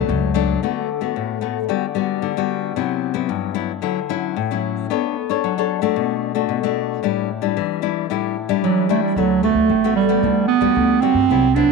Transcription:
0.00 0.30 F#3 medium
0.00 0.31 A3 medium
0.00 0.31 D4 medium
0.09 0.54 C#2 medium
0.09 0.60 F#2 medium
0.34 0.60 F#3 medium
0.34 0.60 A3 medium
0.34 0.60 D4 medium
0.63 1.13 D3 medium
0.63 0.88 A3 soft
0.63 0.88 B3 soft
0.63 0.88 F#4 medium
1.01 1.38 A3 soft
1.01 1.38 B3 soft
1.01 1.38 F#4 soft
1.16 1.67 A2 medium
1.41 1.58 A3 soft
1.41 1.58 B3 medium
1.41 1.58 F#4 medium
1.69 2.20 D3 medium
1.69 1.85 G3 medium
1.69 1.85 B3 soft
1.69 1.85 F#4 medium
1.95 2.31 G3 medium
1.95 2.32 B3 soft
1.95 2.32 F#4 medium
2.22 2.73 D3 medium
2.37 2.72 G3 medium
2.37 2.73 B3 medium
2.37 2.73 F#4 medium
2.76 3.27 C3 medium
2.76 3.12 F#3 medium
2.76 3.12 B3 soft
2.76 3.12 E4 soft
3.14 3.51 F#3 soft
3.14 3.51 B3 medium
3.14 3.51 E4 medium
3.29 3.80 G2 medium
3.54 3.71 F#3 medium
3.54 3.71 B3 soft
3.54 3.71 E4 medium
3.82 4.33 D3 medium
3.82 3.98 F#3 medium
3.82 3.98 C#4 soft
3.82 3.99 E4 medium
4.09 4.35 F#3 medium
4.09 4.35 C#4 medium
4.09 4.35 E4 medium
4.36 4.87 A2 medium
4.51 4.86 F#3 soft
4.51 4.86 C#4 soft
4.51 4.87 E4 medium
4.90 5.41 B3 medium
4.90 5.15 D4 soft
4.90 5.16 A4 soft
4.90 5.15 C#5 medium
5.29 5.52 D4 medium
5.29 5.52 A4 soft
5.29 5.53 C#5 medium
5.44 5.94 F#3 medium
5.58 5.80 D4 medium
5.58 5.80 A4 medium
5.58 5.80 C#5 medium
5.82 6.32 A3 medium
5.82 6.32 D4 medium
5.82 6.32 F#4 medium
5.96 6.47 B2 medium
6.35 6.58 A3 medium
6.35 6.58 D4 medium
6.35 6.59 F#4 medium
6.49 7.00 B2 medium
6.63 6.99 A3 medium
6.63 6.99 D4 medium
6.63 7.00 F#4 medium
7.03 7.54 A2 medium
7.03 7.28 G3 medium
7.03 7.29 D4 medium
7.03 7.29 E4 medium
7.42 7.78 G3 medium
7.42 7.79 D4 medium
7.42 7.79 E4 medium
7.57 8.08 E3 medium
7.82 8.05 G3 medium
7.82 8.06 D4 medium
7.82 8.05 E4 medium
8.10 8.61 A2 medium
8.10 8.35 G3 soft
8.10 8.35 D4 medium
8.10 8.36 E4 medium
8.49 8.86 G3 medium
8.49 8.85 D4 medium
8.49 8.86 E4 medium
8.63 9.15 E3 medium
8.63 8.91 F#3 medium
8.89 9.12 G3 medium
8.89 9.02 A3 medium
8.89 9.13 D4 medium
8.89 9.13 E4 medium
9.03 9.19 G3 medium
9.16 9.51 D2 medium
9.16 9.68 D3 soft
9.16 9.43 F#3 medium
9.16 9.40 A3 soft
9.16 9.40 B3 soft
9.16 9.40 F#4 medium
9.43 9.68 A3 soft
9.43 9.94 A3 medium
9.43 9.69 B3 soft
9.43 9.69 F#4 soft
9.54 9.67 D2 medium
9.69 10.15 A1 medium
9.69 10.21 A2 soft
9.84 10.06 A3 medium
9.84 10.07 B3 medium
9.84 10.07 F#4 medium
9.96 10.46 G3 medium
10.09 10.59 G3 medium
10.09 10.59 B3 medium
10.09 10.59 F#4 medium
10.23 10.46 D2 medium
10.23 10.74 D3 medium
10.48 11.03 B3 medium
10.61 10.74 D2 medium
10.61 10.98 G3 soft
10.61 10.99 B3 medium
10.61 10.99 F#4 medium
10.75 10.99 D2 medium
10.75 11.27 D3 soft
11.01 11.25 G3 medium
11.01 11.26 B3 medium
11.01 11.57 C4 medium
11.01 11.26 F#4 medium
11.14 11.27 G2 medium
11.29 11.64 C2 medium
11.29 11.71 C3 soft
11.29 11.46 F#3 soft
11.29 11.46 B3 medium
11.29 11.47 E4 medium
11.55 11.71 F#3 medium
11.55 11.71 B3 soft
11.55 11.71 D4 medium
11.55 11.71 E4 medium

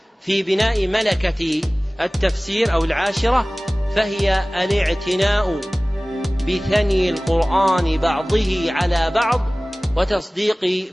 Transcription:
0.60 10.14 G4 medium
0.60 kick loud
0.60 closed hi-hat medium
0.69 10.21 D5 medium
0.75 closed hi-hat soft
1.01 closed hi-hat soft
1.12 kick loud
1.12 closed hi-hat medium
1.22 6.20 A#5 medium
1.52 closed hi-hat soft
1.63 kick loud
1.63 closed hi-hat medium
2.14 kick loud
2.14 closed hi-hat medium
2.29 closed hi-hat soft
2.65 kick loud
2.65 closed hi-hat medium
2.81 closed hi-hat soft
3.06 closed hi-hat soft
3.17 kick loud
3.17 closed hi-hat medium
3.58 closed hi-hat soft
3.68 kick loud
3.68 closed hi-hat medium
4.19 kick loud
4.19 closed hi-hat medium
4.34 closed hi-hat soft
4.45 10.21 C4 medium
4.71 8.81 E5 medium
4.71 kick loud
4.71 closed hi-hat medium
4.86 closed hi-hat soft
5.11 closed hi-hat soft
5.22 kick loud
5.22 closed hi-hat medium
5.63 closed hi-hat soft
5.73 kick loud
5.73 closed hi-hat medium
6.24 kick loud
6.24 closed hi-hat medium
6.40 closed hi-hat soft
6.76 kick loud
6.76 closed hi-hat medium
6.91 closed hi-hat soft
7.16 closed hi-hat soft
7.27 kick loud
7.27 closed hi-hat medium
7.42 closed hi-hat soft
7.68 closed hi-hat soft
7.78 kick loud
7.78 closed hi-hat medium
8.30 kick loud
8.30 closed hi-hat medium
8.45 closed hi-hat soft
8.81 10.21 A#4 medium
8.81 kick loud
8.81 closed hi-hat medium
8.86 10.21 F5 medium
8.96 closed hi-hat soft
9.18 10.21 C6 medium
9.18 closed hi-hat soft
9.32 kick loud
9.32 closed hi-hat medium
9.36 10.21 D6 medium
9.73 closed hi-hat soft
9.83 kick loud
9.83 closed hi-hat medium

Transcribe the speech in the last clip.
في بناء ملكة التفسير أو العاشرة فهي الاعتناء بثني القرآن بعضه على بعض وتصديق